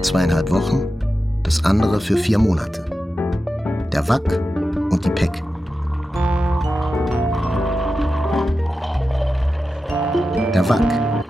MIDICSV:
0, 0, Header, 1, 6, 480
1, 0, Start_track
1, 0, Tempo, 468019
1, 57, Time_signature, 4, 2, 24, 8
1, 11510, End_track
2, 0, Start_track
2, 0, Title_t, "Vibraphone"
2, 0, Program_c, 0, 11
2, 0, Note_on_c, 0, 70, 82
2, 835, Note_off_c, 0, 70, 0
2, 6315, Note_on_c, 0, 81, 102
2, 6755, Note_off_c, 0, 81, 0
2, 6812, Note_on_c, 0, 78, 90
2, 7290, Note_off_c, 0, 78, 0
2, 7299, Note_on_c, 0, 77, 95
2, 7436, Note_off_c, 0, 77, 0
2, 7624, Note_on_c, 0, 76, 74
2, 8522, Note_off_c, 0, 76, 0
2, 10150, Note_on_c, 0, 77, 112
2, 10592, Note_off_c, 0, 77, 0
2, 10639, Note_on_c, 0, 74, 100
2, 10958, Note_on_c, 0, 77, 113
2, 10962, Note_off_c, 0, 74, 0
2, 11510, Note_off_c, 0, 77, 0
2, 11510, End_track
3, 0, Start_track
3, 0, Title_t, "Upright piano"
3, 0, Program_c, 1, 0
3, 545, Note_on_c, 1, 58, 67
3, 551, Note_on_c, 1, 54, 71
3, 554, Note_on_c, 1, 68, 76
3, 556, Note_on_c, 1, 61, 57
3, 557, Note_on_c, 1, 64, 60
3, 832, Note_off_c, 1, 58, 0
3, 835, Note_off_c, 1, 54, 0
3, 837, Note_off_c, 1, 68, 0
3, 838, Note_off_c, 1, 61, 0
3, 838, Note_off_c, 1, 64, 0
3, 1833, Note_on_c, 1, 57, 68
3, 1834, Note_on_c, 1, 60, 73
3, 1835, Note_on_c, 1, 53, 72
3, 1837, Note_on_c, 1, 64, 60
3, 1843, Note_on_c, 1, 67, 85
3, 1969, Note_off_c, 1, 57, 0
3, 1970, Note_off_c, 1, 53, 0
3, 1970, Note_off_c, 1, 60, 0
3, 1971, Note_off_c, 1, 64, 0
3, 1974, Note_off_c, 1, 67, 0
3, 3254, Note_on_c, 1, 53, 70
3, 3256, Note_on_c, 1, 57, 68
3, 3259, Note_on_c, 1, 67, 78
3, 3262, Note_on_c, 1, 64, 60
3, 3265, Note_on_c, 1, 60, 58
3, 3400, Note_off_c, 1, 53, 0
3, 3401, Note_off_c, 1, 57, 0
3, 3402, Note_off_c, 1, 67, 0
3, 3404, Note_off_c, 1, 64, 0
3, 3405, Note_off_c, 1, 60, 0
3, 3743, Note_on_c, 1, 55, 65
3, 3747, Note_on_c, 1, 64, 60
3, 3748, Note_on_c, 1, 57, 61
3, 3751, Note_on_c, 1, 61, 60
3, 3753, Note_on_c, 1, 69, 77
3, 3884, Note_off_c, 1, 55, 0
3, 3886, Note_off_c, 1, 64, 0
3, 3887, Note_off_c, 1, 57, 0
3, 3889, Note_off_c, 1, 61, 0
3, 3889, Note_off_c, 1, 69, 0
3, 4374, Note_on_c, 1, 57, 67
3, 4375, Note_on_c, 1, 55, 66
3, 4379, Note_on_c, 1, 61, 62
3, 4379, Note_on_c, 1, 64, 56
3, 4384, Note_on_c, 1, 69, 76
3, 4668, Note_off_c, 1, 55, 0
3, 4668, Note_off_c, 1, 57, 0
3, 4671, Note_off_c, 1, 61, 0
3, 4671, Note_off_c, 1, 64, 0
3, 4673, Note_off_c, 1, 69, 0
3, 5169, Note_on_c, 1, 57, 57
3, 5170, Note_on_c, 1, 61, 63
3, 5175, Note_on_c, 1, 55, 71
3, 5176, Note_on_c, 1, 69, 76
3, 5177, Note_on_c, 1, 64, 64
3, 5318, Note_off_c, 1, 57, 0
3, 5318, Note_off_c, 1, 61, 0
3, 5321, Note_off_c, 1, 55, 0
3, 5321, Note_off_c, 1, 69, 0
3, 5322, Note_off_c, 1, 64, 0
3, 7102, Note_on_c, 1, 54, 68
3, 7103, Note_on_c, 1, 57, 70
3, 7110, Note_on_c, 1, 59, 62
3, 7110, Note_on_c, 1, 69, 81
3, 7111, Note_on_c, 1, 63, 73
3, 7708, Note_off_c, 1, 54, 0
3, 7709, Note_off_c, 1, 57, 0
3, 7712, Note_off_c, 1, 59, 0
3, 7712, Note_off_c, 1, 69, 0
3, 7713, Note_off_c, 1, 63, 0
3, 7730, Note_on_c, 1, 55, 69
3, 7733, Note_on_c, 1, 59, 61
3, 7738, Note_on_c, 1, 62, 57
3, 7740, Note_on_c, 1, 71, 73
3, 7741, Note_on_c, 1, 64, 59
3, 8474, Note_off_c, 1, 55, 0
3, 8475, Note_off_c, 1, 59, 0
3, 8477, Note_off_c, 1, 62, 0
3, 8478, Note_off_c, 1, 71, 0
3, 8479, Note_off_c, 1, 64, 0
3, 8533, Note_on_c, 1, 55, 84
3, 8536, Note_on_c, 1, 58, 67
3, 8538, Note_on_c, 1, 61, 73
3, 8539, Note_on_c, 1, 63, 66
3, 8542, Note_on_c, 1, 67, 84
3, 8679, Note_off_c, 1, 55, 0
3, 8681, Note_off_c, 1, 58, 0
3, 8682, Note_off_c, 1, 61, 0
3, 8682, Note_off_c, 1, 63, 0
3, 8684, Note_off_c, 1, 67, 0
3, 10937, Note_on_c, 1, 60, 61
3, 10938, Note_on_c, 1, 53, 65
3, 10938, Note_on_c, 1, 62, 65
3, 10940, Note_on_c, 1, 67, 74
3, 10942, Note_on_c, 1, 64, 60
3, 11081, Note_off_c, 1, 53, 0
3, 11081, Note_off_c, 1, 60, 0
3, 11081, Note_off_c, 1, 62, 0
3, 11082, Note_off_c, 1, 67, 0
3, 11083, Note_off_c, 1, 64, 0
3, 11414, Note_on_c, 1, 58, 57
3, 11415, Note_on_c, 1, 55, 60
3, 11415, Note_on_c, 1, 62, 57
3, 11417, Note_on_c, 1, 70, 67
3, 11423, Note_on_c, 1, 64, 59
3, 11510, Note_off_c, 1, 55, 0
3, 11510, Note_off_c, 1, 58, 0
3, 11510, Note_off_c, 1, 62, 0
3, 11510, Note_off_c, 1, 64, 0
3, 11510, Note_off_c, 1, 70, 0
3, 11510, End_track
4, 0, Start_track
4, 0, Title_t, "Trombone"
4, 0, Program_c, 2, 57
4, 0, Note_on_c, 2, 42, 69
4, 824, Note_off_c, 2, 42, 0
4, 6305, Note_on_c, 2, 53, 96
4, 6750, Note_off_c, 2, 53, 0
4, 6810, Note_on_c, 2, 51, 89
4, 7243, Note_off_c, 2, 51, 0
4, 7281, Note_on_c, 2, 47, 74
4, 7422, Note_off_c, 2, 47, 0
4, 7615, Note_on_c, 2, 47, 60
4, 8518, Note_off_c, 2, 47, 0
4, 10145, Note_on_c, 2, 50, 95
4, 10588, Note_off_c, 2, 50, 0
4, 10634, Note_on_c, 2, 45, 92
4, 10927, Note_off_c, 2, 45, 0
4, 10961, Note_on_c, 2, 50, 88
4, 11510, Note_off_c, 2, 50, 0
4, 11510, End_track
5, 0, Start_track
5, 0, Title_t, "Upright bass"
5, 0, Program_c, 3, 32
5, 59, Note_on_c, 3, 30, 76
5, 524, Note_off_c, 3, 30, 0
5, 546, Note_on_c, 3, 32, 77
5, 1008, Note_off_c, 3, 32, 0
5, 1031, Note_on_c, 3, 32, 85
5, 1491, Note_off_c, 3, 32, 0
5, 1510, Note_on_c, 3, 39, 94
5, 1971, Note_off_c, 3, 39, 0
5, 1983, Note_on_c, 3, 41, 86
5, 2447, Note_off_c, 3, 41, 0
5, 2454, Note_on_c, 3, 40, 74
5, 2923, Note_off_c, 3, 40, 0
5, 2936, Note_on_c, 3, 41, 82
5, 3404, Note_off_c, 3, 41, 0
5, 3409, Note_on_c, 3, 45, 90
5, 3880, Note_off_c, 3, 45, 0
5, 3895, Note_on_c, 3, 40, 72
5, 4198, Note_off_c, 3, 40, 0
5, 4366, Note_on_c, 3, 41, 79
5, 4839, Note_off_c, 3, 41, 0
5, 4850, Note_on_c, 3, 43, 88
5, 5321, Note_off_c, 3, 43, 0
5, 5337, Note_on_c, 3, 40, 92
5, 5804, Note_off_c, 3, 40, 0
5, 5809, Note_on_c, 3, 38, 76
5, 6280, Note_off_c, 3, 38, 0
5, 6293, Note_on_c, 3, 36, 90
5, 6762, Note_off_c, 3, 36, 0
5, 6776, Note_on_c, 3, 35, 91
5, 7244, Note_off_c, 3, 35, 0
5, 7251, Note_on_c, 3, 33, 98
5, 7721, Note_off_c, 3, 33, 0
5, 7736, Note_on_c, 3, 31, 77
5, 8203, Note_off_c, 3, 31, 0
5, 8215, Note_on_c, 3, 38, 80
5, 8683, Note_off_c, 3, 38, 0
5, 8691, Note_on_c, 3, 39, 94
5, 9161, Note_off_c, 3, 39, 0
5, 9169, Note_on_c, 3, 36, 93
5, 9640, Note_off_c, 3, 36, 0
5, 9653, Note_on_c, 3, 38, 76
5, 10122, Note_off_c, 3, 38, 0
5, 10133, Note_on_c, 3, 41, 87
5, 10601, Note_off_c, 3, 41, 0
5, 10611, Note_on_c, 3, 43, 91
5, 11080, Note_off_c, 3, 43, 0
5, 11099, Note_on_c, 3, 45, 99
5, 11510, Note_off_c, 3, 45, 0
5, 11510, End_track
6, 0, Start_track
6, 0, Title_t, "Muted upright bass strokes"
6, 4220, Note_on_c, 9, 29, 38
6, 4322, Note_off_c, 9, 29, 0
6, 11510, End_track
0, 0, End_of_file